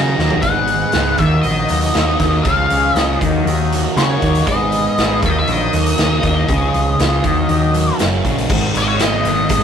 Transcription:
0.00 0.13 C#3 medium
0.00 0.17 D#3 medium
0.00 0.42 F#3 medium
0.00 0.44 F#3 medium
0.00 0.42 A#3 medium
0.00 0.44 A#3 medium
0.00 0.44 D#4 medium
0.00 1.17 D#4 medium
0.00 0.43 A#4 medium
0.00 0.39 A#5 medium
0.18 0.38 D#2 medium
0.18 0.44 D#3 medium
0.18 snare medium
0.30 floor tom medium
0.42 0.83 G#1 medium
0.42 1.20 G#2 medium
0.42 1.14 F#5 loud
0.42 kick loud
0.42 closed hi-hat medium
0.46 1.20 G#3 medium
0.46 1.20 B3 medium
0.46 1.20 B4 medium
0.67 closed hi-hat medium
0.92 1.14 C#2 medium
0.92 1.19 D#4 medium
0.92 snare medium
0.92 closed hi-hat medium
1.18 1.39 D#2 medium
1.18 2.19 D#3 medium
1.18 2.45 F#3 medium
1.18 2.45 A#3 medium
1.18 2.45 D#4 medium
1.18 2.45 A#4 medium
1.18 1.41 E5 medium
1.18 kick medium
1.18 closed hi-hat soft
1.41 1.64 A#1 medium
1.41 2.45 D#4 medium
1.41 2.47 D#5 medium
1.41 closed hi-hat medium
1.68 1.90 D#2 medium
1.68 2.45 F#3 medium
1.68 closed hi-hat medium
1.81 closed hi-hat medium
1.94 2.15 D#2 medium
1.94 2.45 A#3 medium
1.94 snare medium
1.94 closed hi-hat soft
2.19 2.40 D#2 medium
2.19 2.45 D#3 medium
2.19 kick medium
2.19 snare soft
2.19 closed hi-hat medium
2.44 2.65 C#2 medium
2.44 3.21 C#3 medium
2.44 3.21 F3 medium
2.44 3.21 G#3 medium
2.44 3.21 C#4 medium
2.44 3.21 G#4 medium
2.44 2.97 F5 medium
2.44 kick loud
2.44 closed hi-hat medium
2.70 2.90 C#2 medium
2.70 closed hi-hat medium
2.95 3.15 C#2 medium
2.95 3.21 F4 medium
2.95 3.16 D#5 medium
2.95 snare loud
2.95 closed hi-hat medium
3.21 3.41 D#2 medium
3.21 4.22 D#3 medium
3.21 4.47 F#3 medium
3.21 4.47 A#3 medium
3.21 6.47 D#4 medium
3.21 4.47 A#4 medium
3.21 kick medium
3.21 closed hi-hat medium
3.45 3.85 D#2 medium
3.45 4.47 D#4 medium
3.45 closed hi-hat medium
3.72 4.48 F#3 medium
3.72 closed hi-hat medium
3.96 4.16 C#3 medium
3.96 4.48 A#3 medium
3.96 4.44 C#5 medium
3.96 snare loud
3.96 closed hi-hat medium
4.22 4.42 D#2 medium
4.22 4.48 D#3 medium
4.22 kick medium
4.22 closed hi-hat medium
4.35 closed hi-hat medium
4.47 4.87 G#1 medium
4.47 5.23 G#2 medium
4.47 5.23 G#3 medium
4.47 5.23 B3 medium
4.47 5.22 B4 medium
4.47 5.18 D#5 loud
4.47 kick loud
4.47 closed hi-hat medium
4.72 closed hi-hat medium
4.98 5.17 G#1 medium
4.98 5.23 D#4 medium
4.98 snare medium
4.98 closed hi-hat medium
5.21 5.42 D#2 medium
5.21 6.22 D#3 medium
5.21 6.47 F#3 medium
5.21 6.47 A#3 medium
5.21 6.47 A#4 medium
5.21 kick medium
5.21 closed hi-hat soft
5.26 5.29 E5 medium
5.30 5.35 D#5 medium
5.39 5.49 E5 loud
5.47 5.68 A#1 medium
5.47 6.49 D#4 medium
5.47 closed hi-hat medium
5.52 7.98 D#5 medium
5.73 5.93 D#2 medium
5.73 6.49 F#3 medium
5.73 closed hi-hat medium
5.86 closed hi-hat medium
5.98 6.18 D#2 medium
5.98 6.48 A#3 medium
5.98 snare medium
5.98 closed hi-hat medium
6.23 6.43 D#2 medium
6.23 6.48 D#3 medium
6.23 kick medium
6.23 closed hi-hat medium
6.48 6.69 C#2 medium
6.48 7.23 C#3 medium
6.48 7.23 F3 medium
6.48 7.23 G#3 medium
6.48 7.23 C#4 medium
6.48 7.23 G#4 medium
6.48 kick loud
6.48 closed hi-hat medium
6.74 6.94 C#2 medium
6.74 closed hi-hat soft
6.99 7.19 C#2 medium
6.99 7.24 F4 medium
6.99 snare medium
6.99 closed hi-hat medium
7.22 7.44 D#2 medium
7.22 7.99 D#3 medium
7.22 8.48 F#3 medium
7.22 7.97 A#3 medium
7.22 7.98 D#4 medium
7.22 8.48 A#4 medium
7.22 kick medium
7.22 closed hi-hat medium
7.49 7.89 D#2 loud
7.49 7.99 D#4 medium
7.49 closed hi-hat medium
7.73 7.99 F#3 medium
7.73 closed hi-hat medium
7.99 8.20 F#1 medium
7.99 8.48 F#2 medium
7.99 8.49 A#3 medium
7.99 8.50 C#4 medium
7.99 snare loud
7.99 closed hi-hat medium
8.24 8.44 A#1 medium
8.24 8.49 C#3 medium
8.24 kick medium
8.24 closed hi-hat medium
8.38 closed hi-hat medium
8.49 8.71 G#1 medium
8.49 9.63 G#2 medium
8.49 9.63 D#3 medium
8.49 kick loud
8.49 crash loud
8.74 8.96 G#1 medium
8.74 9.63 D#4 medium
8.74 8.88 D#5 medium
8.74 closed hi-hat medium
8.88 9.00 C#5 medium
8.99 9.21 G#1 medium
8.99 9.50 B3 medium
8.99 9.63 D#5 medium
8.99 snare loud
8.99 closed hi-hat medium
9.14 9.63 G#3 medium
9.25 9.46 G#1 medium
9.25 9.63 D#3 medium
9.25 closed hi-hat medium
9.49 9.63 G#1 medium
9.49 9.63 B3 medium
9.49 kick loud
9.49 closed hi-hat medium

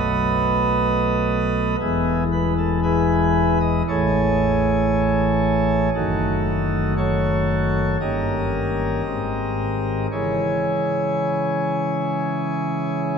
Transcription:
0.00 1.76 B1 medium
0.00 1.76 B2 medium
0.00 1.76 F#3 medium
0.00 1.76 A3 medium
0.00 1.76 B3 medium
0.00 1.76 A4 medium
0.00 1.76 B4 medium
0.00 1.76 D#5 loud
1.79 3.82 E1 medium
1.79 3.82 E2 medium
1.79 3.82 E3 medium
1.79 3.82 G#3 medium
1.79 2.23 B3 medium
1.79 2.24 E4 medium
1.79 2.24 G#4 loud
2.32 2.53 B4 loud
2.57 2.79 A4 loud
2.83 3.58 E4 medium
2.83 3.58 G#4 medium
2.83 3.58 B4 loud
3.60 3.82 D#5 loud
3.88 5.89 A1 medium
3.88 5.89 A2 medium
3.88 5.89 E3 medium
3.88 5.90 A3 medium
3.88 5.90 G#4 medium
3.88 5.89 A4 medium
3.88 5.89 C#5 loud
5.94 7.97 F#1 medium
5.94 7.96 F#2 medium
5.94 7.97 D#3 medium
5.94 7.96 A3 medium
5.94 6.94 D#4 medium
5.94 6.94 F#4 medium
5.94 6.94 A4 loud
6.97 7.98 F#4 medium
6.97 7.97 A4 medium
6.97 7.97 C#5 loud
8.00 9.01 G1 medium
8.00 9.02 G2 medium
8.00 9.02 D#3 soft
8.00 9.01 A#3 soft
8.00 9.02 C#4 soft
8.00 10.07 G4 medium
8.00 10.07 A#4 medium
8.00 10.07 D#5 medium
9.05 10.08 G#1 medium
9.05 10.08 G#2 medium
9.05 10.08 D#3 medium
9.05 10.08 G#3 soft
9.05 10.08 C4 soft
10.12 13.18 C#3 medium
10.12 13.18 E3 soft
10.12 13.18 G#3 soft
10.12 13.18 C#4 soft
10.12 13.18 E4 medium
10.12 13.18 G#4 medium
10.12 13.18 C#5 medium

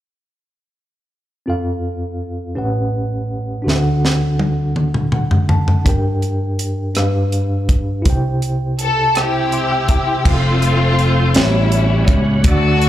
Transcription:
1.46 2.53 F2 soft
1.46 2.56 C4 soft
1.46 2.57 F4 soft
1.46 2.57 A4 soft
1.46 2.58 F5 medium
2.55 3.63 A1 soft
2.55 3.63 A2 soft
2.55 3.66 C#4 soft
2.55 3.66 G4 soft
2.55 3.67 B4 soft
2.55 3.68 F#5 soft
3.62 5.82 D2 soft
3.62 5.82 D3 medium
3.62 5.80 D4 medium
3.62 5.81 F#4 soft
3.67 5.83 A4 soft
3.67 3.75 E5 soft
3.67 snare soft
3.76 5.12 F#5 medium
4.05 snare soft
4.39 high tom soft
4.76 mid tom medium
4.94 mid tom soft
5.12 5.48 F#5 soft
5.12 mid tom medium
5.31 floor tom medium
5.49 5.83 A5 soft
5.49 floor tom medium
5.68 floor tom medium
5.85 6.92 G2 medium
5.85 6.93 D4 medium
5.85 6.94 G4 soft
5.85 6.97 A#4 soft
5.85 6.97 G5 medium
5.85 kick medium
5.85 closed hi-hat medium
6.22 closed hi-hat soft
6.59 closed hi-hat medium
6.94 8.02 G2 soft
6.94 8.05 D4 medium
6.94 8.03 G4 soft
6.94 8.06 B4 soft
6.94 8.07 F5 medium
6.94 cross-stick medium
6.94 closed hi-hat medium
7.32 closed hi-hat soft
7.69 kick medium
7.69 closed hi-hat soft
8.02 10.20 E4 medium
8.02 10.21 G4 medium
8.02 kick medium
8.02 closed hi-hat medium
8.06 10.22 C2 medium
8.06 10.22 C3 medium
8.06 10.22 C5 soft
8.06 9.51 G5 medium
8.42 closed hi-hat soft
8.79 9.14 A4 medium
8.79 closed hi-hat medium
9.15 10.22 C4 medium
9.15 10.22 E4 medium
9.15 10.26 G4 medium
9.15 cross-stick medium
9.15 closed hi-hat medium
9.52 9.70 E5 soft
9.52 9.70 C6 soft
9.52 closed hi-hat soft
9.71 9.89 G5 soft
9.71 9.88 E6 medium
9.88 10.07 D6 medium
9.88 kick medium
9.88 closed hi-hat soft
10.08 10.43 E5 soft
10.08 10.43 C6 soft
10.25 11.31 F1 medium
10.25 11.32 A3 medium
10.25 11.35 C4 medium
10.25 11.32 C4 medium
10.25 11.35 F4 soft
10.25 11.36 F4 medium
10.25 10.33 G4 soft
10.25 11.34 A4 medium
10.25 11.34 C5 soft
10.25 11.34 F5 soft
10.25 11.37 F5 medium
10.25 11.34 C6 medium
10.25 kick medium
10.25 crash medium
10.33 11.39 A4 soft
10.62 closed hi-hat soft
10.99 closed hi-hat soft
11.34 12.05 A1 medium
11.34 12.41 A2 medium
11.34 12.44 G3 soft
11.34 12.42 G3 soft
11.34 12.45 B3 soft
11.34 12.42 C#4 soft
11.34 12.10 E4 medium
11.34 12.44 F#4 soft
11.34 12.46 G4 soft
11.34 12.44 C#5 soft
11.34 12.46 C#5 medium
11.34 12.88 F#5 soft
11.34 12.44 B5 medium
11.34 snare medium
11.34 closed hi-hat medium
11.72 closed hi-hat soft
12.08 12.42 C#2 medium
12.08 kick medium
12.08 closed hi-hat soft
12.40 12.88 D3 medium
12.40 12.88 A3 medium
12.40 12.88 D4 medium
12.40 kick medium
12.40 closed hi-hat medium
12.44 12.88 D2 medium
12.44 12.88 A3 medium
12.44 12.88 D4 medium
12.44 12.88 F#4 soft
12.44 12.88 F#4 medium
12.44 12.88 A4 medium
12.44 12.88 D5 soft
12.44 12.88 D5 medium
12.44 12.88 D6 medium
12.82 closed hi-hat soft

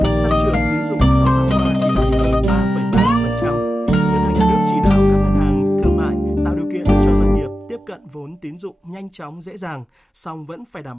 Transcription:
0.00 0.65 A#1 medium
0.00 0.97 D#3 medium
0.00 0.26 A#3 medium
0.00 0.50 G4 medium
0.04 0.29 D5 loud
0.29 0.51 C4 medium
0.29 0.54 D#5 medium
0.53 1.00 A#3 medium
0.53 0.98 D4 medium
0.53 1.02 F5 medium
0.99 1.62 C2 medium
0.99 2.89 C3 medium
0.99 1.23 A#3 medium
0.99 1.23 D5 loud
1.25 1.47 A3 medium
1.25 1.50 C5 medium
1.48 1.96 G3 soft
1.48 1.55 C4 medium
1.48 1.57 D#5 loud
1.56 1.62 C4 medium
1.56 1.64 D#5 medium
1.65 1.68 C4 medium
1.65 1.71 D#5 medium
1.70 1.76 C4 medium
1.74 1.79 D#5 medium
1.79 1.85 C4 medium
1.79 1.87 D#5 medium
1.86 1.91 C4 soft
1.86 1.94 D#5 medium
1.92 2.58 A1 medium
1.92 1.99 C4 medium
1.92 2.00 D#5 medium
1.98 2.07 C4 soft
1.98 2.44 G4 medium
1.98 2.07 D#5 medium
2.08 2.13 C4 medium
2.12 2.20 C4 medium
2.12 2.16 D#5 medium
2.19 2.26 C4 medium
2.19 2.23 D#5 medium
2.24 2.34 C4 medium
2.24 2.29 D#5 medium
2.33 2.37 D#5 medium
2.43 2.88 G3 medium
2.43 2.92 G3 medium
2.48 2.96 A#4 medium
2.93 3.55 A#1 loud
2.93 3.84 A#3 medium
2.93 3.85 A#3 medium
2.98 3.93 D5 loud
3.42 3.87 F4 medium
3.88 4.50 D2 medium
3.88 4.80 D3 medium
3.88 4.32 F#3 medium
3.93 4.39 A#4 loud
4.35 4.80 F#3 medium
4.35 4.82 A3 medium
4.40 4.87 A4 medium
4.83 5.48 G1 loud
4.83 6.32 D3 medium
4.83 6.83 G3 medium
4.91 6.34 G4 medium
5.35 5.83 D4 medium
5.83 6.50 D2 medium
5.83 6.34 F4 medium
6.37 6.85 D4 medium
6.85 7.33 G1 medium
6.85 7.33 G2 medium
6.85 7.34 D3 soft
6.85 7.34 G3 medium
6.85 7.34 A#3 soft
6.85 7.32 D4 medium
6.85 7.34 D4 soft
6.85 7.34 F4 medium
6.85 7.34 G4 medium

